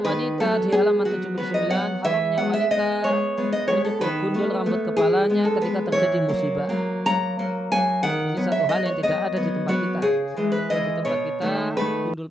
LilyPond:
\new Staff \with { instrumentName = "Nylon-string guitar" } { \time 6/8 \key b \mixolydian \tempo 4. = 60 << { b'8 a'8 gis'8 fis'8 b'16 dis''16 fis''8 | e''8 fis''16 e''16 dis''8 cis''8. dis''16 cis''16 a'16 | b'4. gis'8. a'16 b'8 | cis''4. ais''4 gis''8 |
fis''8. e''16 dis''16 cis''16 dis''4 fis'8 | gis'8. b'16 dis''8 cis''4 b'8 | } \\ { dis8 <fis b>8 <fis b>8 <fis b>8 <fis b>8 <fis b>8 | e8 <gis b>8 <gis b>8 <gis b>8 <gis b>8 <gis b>8 | dis8 <a b>8 <a b>8 e8 <gis b>8 <gis b>8 | e8 <fis ais>8 <fis ais>8 <fis ais>8 <fis ais>8 <fis ais>8 |
dis8 <fis b>8 <fis b>8 <fis b>8 <fis b>8 <fis b>8 | cis8 <e gis>8 <e gis>8 b,8 <dis a>8 <dis a>8 | } >> }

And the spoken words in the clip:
wanita di halaman 79, haramnya wanita menyukur gundul rambut kepalanya ketika terjadi musibah. Nah ini satu hal yang tidak ada di tempat kita. Kalau di tempat kita gundul